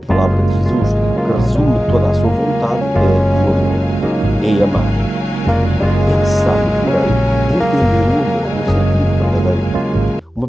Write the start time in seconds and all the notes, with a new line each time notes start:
0.07 F#1 C#3 F#3 G#3 A#3 F4 A#4 F5 G#5
0.64 C#3 F#3 G#3 A#3 F4
0.82 G#1 G#3
1.16 C#3 F#3 G#3 A#3 F4
1.28 G#3
1.37 A#1 F#3
1.47 G#3
1.55 G#3
1.88 F#1 C#3 F#3 G#3 A3 F4
1.95 A#3
2.26 A#3
2.81 C#4
2.94 F#1 C#3 F#3 G#3 A#3 F4
3.50 C#3 F#3 G#3 A#3 C#4
4.02 C#3 F#3 G#3 A#3 D#4, muted fingered electric bass stroke
4.23 G#1
4.59 muted fingered electric bass stroke
4.75 G#1
5.46 F1 C#3 F#3 G#3 A#3 F4
5.81 F#1 C#3 F#3 G#3 A#3 F4
6.38 C#3 F#3 G#3 A#3 F4
6.54 G#1
6.88 C#3 F#3 G#3 A#3 C#4 G4
6.97 G#4
7.09 A#1
7.60 C#3 F#3 G#3 A#3 G#4, muted fingered electric bass stroke
7.82 F#1
8.46 G3
8.51 G#3
8.67 F#1 C#3 F#3 G#3 A#3 G#4
9.22 C#3 F#3 G#3 A#3 F4
9.73 C#3 F#3 G#3 A#3 F4, muted fingered electric bass stroke
9.95 G#1